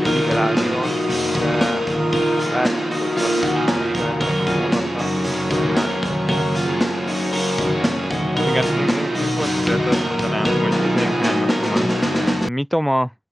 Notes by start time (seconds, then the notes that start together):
Already playing: A#4 D#5
0.03 A#1 A#2 F3 A#3 D#4 F4 A#4 F5 D#6, kick, hi-hat pedal, open hi-hat
0.31 F4 G#4, kick, hi-hat pedal, open hi-hat
0.44 F3 A#3 D#4
0.57 G#1, snare, hi-hat pedal, open hi-hat
0.71 F3 A#3 D#4
0.83 A#1 D#4 F#4, hi-hat pedal, open hi-hat
1.09 F1 A#2 F3 A#3 D#4, hi-hat pedal, open hi-hat
1.35 F1 D#4 F#4, kick, hi-hat pedal, open hi-hat
1.48 F3 A#3 D#4
1.61 F4 A#4, snare, hi-hat pedal, open hi-hat
1.74 F3 A#3 D#4
1.87 G#1, kick, hi-hat pedal, open hi-hat
2.11 A#1 A#2 F3 A#3 D#4 F4 A#4, kick, hi-hat pedal, open hi-hat
2.38 F4 G#4, hi-hat pedal, open hi-hat
2.51 F3 A#3 D#4
2.65 snare, hi-hat pedal, open hi-hat
2.77 F3 A#3 D#4
2.91 D#4 F#4, hi-hat pedal, open hi-hat
3.17 A#2 F3 A#3 D#4 F4, hi-hat pedal, open hi-hat
3.42 A#1 D#4 F#4 F#5, kick, hi-hat pedal, open hi-hat
3.55 F3 A#3 D#4 G#5
3.67 F1 F4 G#4 A#5, snare, hi-hat pedal, open hi-hat
3.80 F3 A#3 D#4
3.94 F1 F#4 A#4, kick, hi-hat pedal, open hi-hat
4.18 F#1 C#3 F#3 A#3 C#4 F#4 A#4 C#5 A#5 C#6, kick, hi-hat pedal, open hi-hat
4.23 C#4
4.47 F4 G#4, kick, hi-hat pedal, open hi-hat
4.58 F#3 A#3 C#4
4.72 F1, snare, hi-hat pedal, open hi-hat
4.85 F#3 A#3 C#4
4.98 F#1 D#4 F#4, hi-hat pedal, open hi-hat
5.24 F1 F#2 C#3 F#3 A#3 C#4, hi-hat pedal, open hi-hat
5.50 F1 D#4 F#4, kick, hi-hat pedal, open hi-hat
5.62 F#3 A#3 C#4
5.77 F#4 A#4, snare, hi-hat pedal, open hi-hat
5.89 F#3 A#3 C#4
6.03 F1, kick, hi-hat pedal, open hi-hat
6.27 F#1 C#3 F#3 A#3 C#4 F#4 A#4 F5, kick, hi-hat pedal, open hi-hat
6.31 A#4
6.55 F4 G#4, hi-hat pedal, open hi-hat
6.67 F#3 A#3 C#4
6.80 snare, hi-hat pedal, open hi-hat
6.93 F#3 A#3 C#4
7.07 D#4 F#4, hi-hat pedal, open hi-hat
7.32 F#2 C#3 F#3 A#3 C#4 F#4 A#4, hi-hat pedal, open hi-hat
7.58 F#1 D#4 F#4, kick, hi-hat pedal, open hi-hat
7.71 F#3 A#3 C#4
7.84 F1 C#4 G#4, snare, hi-hat pedal, open hi-hat
7.97 F#3 A#3 C#4
8.11 F1 D#4 F#4, kick, hi-hat pedal, open hi-hat
8.35 B1 B2 F#3 A#3 B3 D#4 F#4 A#4 D#5 A#5, kick, hi-hat pedal, open hi-hat
8.62 F4 G#4, kick, hi-hat pedal, open hi-hat
8.74 F#3 A#3 D#4
8.88 A#1, snare, hi-hat pedal, open hi-hat
9.00 F#3 A#3 D#4
9.15 B1 D#4 F#4, hi-hat pedal, open hi-hat
9.39 F#1 B2 F#3 A#3 D#4, hi-hat pedal, open hi-hat
9.67 F#1 D#4 F#4, kick, hi-hat pedal, open hi-hat
9.79 F#3 A#3 D#4
9.92 F#4 A#4, snare, hi-hat pedal, open hi-hat
10.05 F#3 A#3 D#4
10.19 A#1, kick, hi-hat pedal, open hi-hat
10.44 B1 B2 F#3 B3 D#4 F#4 A#4 B4 G#5, kick, snare
10.71 F4 G#4, snare
10.84 F#3 A#3 D#4
10.97 snare
11.10 F#3 D#4
11.23 D#4 F#4, snare
11.49 B2 F#3 D#4 F#4 A#4, snare
11.63 snare
11.76 B1 D#4 F#4, snare
11.89 F#3 A#3 D#4, snare
12.02 F#1 D#4 G#4, snare
12.15 F#3 D#4, snare
12.27 F#1 D#4 F#4, snare
12.41 snare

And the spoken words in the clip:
egy Miguel Almiron, de látjuk, hogy az is vége lett annak a vonatnak, és hát ez a Márcs vonat meg sajnos el se indult. Igen, én, én, én pont ezért azt mondanám, hogy az én hármasom az Mitoma,